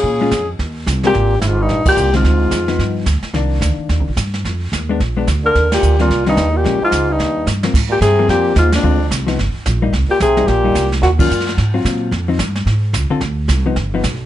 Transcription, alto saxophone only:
X:1
M:4/4
L:1/16
Q:"Swing" 1/4=219
K:Eb
V:1 name="Alto saxophone"
A6 z8 G2- | G3- G/2 _F/2 =F2 E4 G4 F2- | F8- F2 z6 | z16 |
z12 z2 B2- | B2 G4 F4 E4 G2- | G2 F4 E6 z4 | [K:Ab] z2 G2 A4 G4 F2 =D2- |
=D4 z12 | z2 G2 A4 G6 z2 | _G2 F6 z8 | z16 |
z16 |]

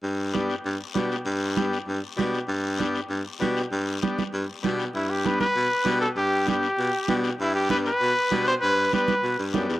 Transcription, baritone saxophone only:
X:1
M:4/4
L:1/8
Q:1/4=196
K:G
V:1 name="Baritone saxophone" clef=bass
G,,4 G,, z B,,2 | G,,4 G,, z B,,2 | G,,4 G,, z B,,2 | G,,2 z2 G,, z B,,2 |
G,,4 B,, z B,,2 | G,,4 B,, z B,,2 | G,,4 B,, z B,,2 | G,,2 z2 B,, G,, F,, E,, |]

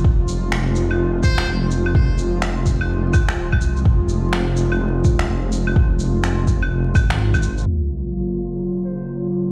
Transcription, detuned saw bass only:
X:1
M:4/4
L:1/8
Q:"Swing 16ths" 1/4=126
K:Fphr
V:1 name="Detuned saw bass" clef=bass
F,,,4- F,,, E,,, F,,,2 | F,,,4- F,,, z E,,, C,, | F,,,4- F,,, E,,, F,,,2 | F,,,4- F,,, A,,,3 |
z8 |]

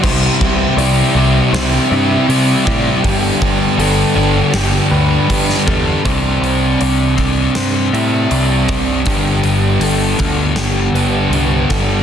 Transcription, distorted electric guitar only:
X:1
M:4/4
L:1/8
Q:1/4=80
K:Clyd
V:1 name="Distorted electric guitar" clef=bass
[C,G,C]2 [C,G,C] [G,C] [C,G,C]2 [C,G,C] [G,C] | [G,,D,G,]2 [G,,D,G,] [D,G,] [G,,D,G,]2 [G,,D,G,] [D,G,] | [C,G,C]3 [C,G,C]4- [C,G,C] | [G,,D,G,]3 [G,,D,G,]4- [G,,D,G,] |]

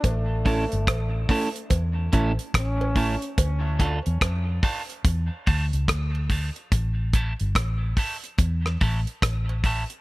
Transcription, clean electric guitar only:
X:1
M:4/4
L:1/8
Q:"Swing 16ths" 1/4=72
K:Aphr
V:1 name="Clean electric guitar"
z [A,^CEA] z [A,CEA] z [A,CEA] z [A,CEA] | z [A,DFA] z [A,DFA] z [A,DFA] z [A,DFA] | z [A,^CEA] z [A,CEA] z [A,CEA] z [A,CEA] |]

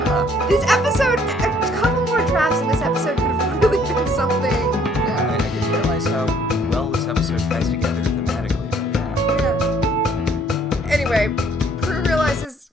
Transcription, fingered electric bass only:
X:1
M:4/4
L:1/16
Q:"Swing 16ths" 1/4=135
K:A
V:1 name="Fingered electric bass" clef=bass
D,,2 D,,3 F,,3 D,,3 F,,3 ^D,,2 | E,,2 z E,,2 z A,,3 E,2 z E,,3 C,, | D,,2 D,,3 F,,3 D,,3 F,,3 B,,2 | A,, A,,3 E,, z A,,2 z2 A,, E,,2 z3 |
E,, E,,3 B,,, z E,,2 z2 E,, B,,,2 z3 | A,,, A,,,3 E,, z A,,,2 z2 A,,, E,,2 z3 | E,,, E,,,3 B,,, z E,,,2 z2 E,,, B,,, F,,,2 G,,,2 |]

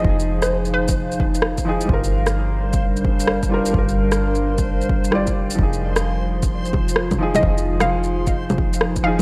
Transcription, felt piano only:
X:1
M:4/4
L:1/8
Q:"Swing 16ths" 1/4=130
K:Fdor
V:1 name="Felt piano"
[F,EA]6- [F,EA] [F,EA] | [G,FB]6- [G,FB] [G,FB] | [G,FB]6 [G,Fd]2 | [F,EA]6- [F,EA] [F,EA] |
[F,EA]6- [F,EA] [F,EA] |]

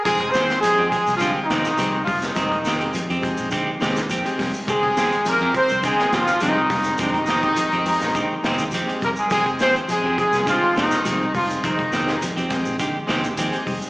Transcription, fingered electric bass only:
X:1
M:4/4
L:1/16
Q:1/4=104
K:Fdor
V:1 name="Fingered electric bass" clef=bass
F,,,2 z3 F,, z C,,2 z F,,, z C,,2 F,,,2 | F,,,4- F,,, F,,2 B,,,2 z F,,, E,,2 z F,,, z | F,,,2 z3 F,, z C,,2 z F,,, z C,,2 F,,,2 | F,,,4- F,,, F,,2 B,,,2 z F,,, E,,2 z F,,, z |
F,,,2 z3 F,, z C,,2 z F,,, z C,,2 F,,,2 | F,,,4- F,,, F,,2 B,,,2 z F,,, E,,2 z F,,, z |]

